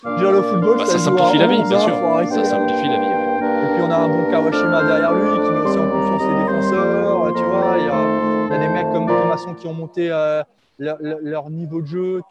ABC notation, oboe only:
X:1
M:4/4
L:1/8
Q:1/4=106
K:Bb
V:1 name="Oboe"
f d f4 d2 | c4 B4 | d c d4 e c- | c z B d A2 c z |
d z6 z |]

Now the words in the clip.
dire, le football, Bah, ça, ça se joue à simplifie la vie, 11, bien hein, sûr. Ça hein. simplifie la vie, oui. Et puis on a un bon Kawashima derrière lui qui met aussi en confiance les défenseurs. euh, Tu vois, il y a, des mecs comme Thomasson qui ont monté euh, leur niveau de jeu.